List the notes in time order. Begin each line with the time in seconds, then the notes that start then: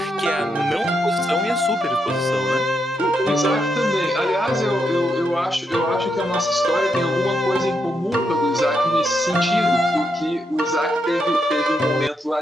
Already playing: D3 G3 G4
0.18 G5
0.26 F5
0.55 G5
0.81 F3 G5
0.86 F5
1.18 C4
1.49 F4
1.81 D5
2.08 C3 C5
3.00 A#4
3.13 C5
3.26 D3 D5
3.31 D5
3.42 C5
3.47 A#4
3.55 C5
4.04 C5
4.13 C5
4.18 A#4
4.44 C3 C5 D5
4.51 C5 D5
4.61 C5
4.70 C5
4.80 C5
4.86 C5
4.94 C5
5.03 C5
5.08 C5
5.16 C5
5.25 C5
5.68 A#2 A#4 C5
5.74 A#4, high woodblock
5.79 A#4
6.20 C5
6.34 D5, low woodblock
6.39 D5
6.65 C5
6.88 D5
6.93 C3 C5, high woodblock
6.99 C5
7.25 G3
7.55 C4 C5, low woodblock
8.12 A#2 A#4, high woodblock
8.16 G4 A#4
8.28 A#4
8.55 C5 D5
8.59 C5
8.74 D5, low woodblock
9.03 C5
9.30 F3 G5
9.35 F5, high woodblock
9.65 C4
9.96 F4, low woodblock
10.59 A#4, high woodblock
10.67 A#4
10.72 A#4
10.82 A#4
10.89 A#4
10.96 A#4
11.04 A#4 C5
11.20 D5, low woodblock
11.27 D5
11.35 D5
11.42 D5
11.51 C5 D5
11.58 D5
11.66 D5
11.79 C3 C5, high woodblock
11.87 D5
11.96 C5
12.04 D5